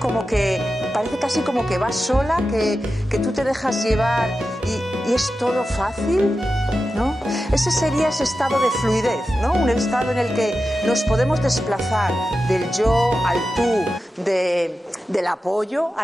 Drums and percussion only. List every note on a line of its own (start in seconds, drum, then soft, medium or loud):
0.09 davul high medium
0.21 davul high soft
0.33 davul low medium
0.61 davul high medium
0.83 davul high medium
0.95 davul high soft
1.06 davul high medium
1.35 davul high medium
1.59 davul high medium
1.74 davul high soft
1.89 davul high medium
2.00 davul high soft
2.13 davul low loud
2.39 davul high medium
2.61 davul high medium
2.74 davul high soft
2.84 davul high medium
3.14 davul high medium
3.38 davul high medium
3.54 davul high soft
3.68 davul high medium
3.78 davul high soft
3.90 davul low loud
4.18 davul high medium
4.41 davul high medium
4.53 davul high soft
4.63 davul high medium
4.93 davul high medium
5.16 davul high medium
5.33 davul high soft
5.47 davul high medium
5.70 davul low medium
5.85 davul high soft
5.98 davul high medium
6.08 davul high soft
6.19 davul high medium
6.31 davul high soft
6.43 davul high medium
6.72 davul high medium
6.85 davul high soft
6.97 davul high medium
6.97 davul low medium
7.12 davul high soft
7.25 davul high medium
7.37 davul high soft
7.49 davul low medium
7.77 davul high medium
7.98 davul high medium
8.10 davul high soft
8.21 davul high medium
8.51 davul high medium
8.75 davul high medium
8.91 davul high soft
9.06 davul high medium
9.17 davul high soft
9.29 davul low medium
9.55 davul high medium
9.78 davul high medium
9.89 davul high soft
10.02 davul high medium
10.30 davul high medium
10.52 davul high medium
10.69 davul high soft
10.85 davul high medium
10.97 davul high soft
11.07 davul low medium
11.57 davul high medium
11.69 davul high soft
11.79 davul high medium
12.10 davul high medium
12.33 davul high medium
12.48 davul high soft
12.62 davul high medium
12.74 davul high soft
12.86 davul low loud
12.99 davul high soft
13.12 davul high medium
13.24 davul high soft
13.35 davul high medium
13.47 davul high soft
13.58 davul high medium
13.73 davul high soft
13.87 davul high medium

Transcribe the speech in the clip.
Como que parece casi como que vas sola, que, tú te dejas llevar y es todo fácil. ¿No? Ese sería ese estado de fluidez, ¿no? Un estado en el que nos podemos desplazar del yo al tú, del apoyo a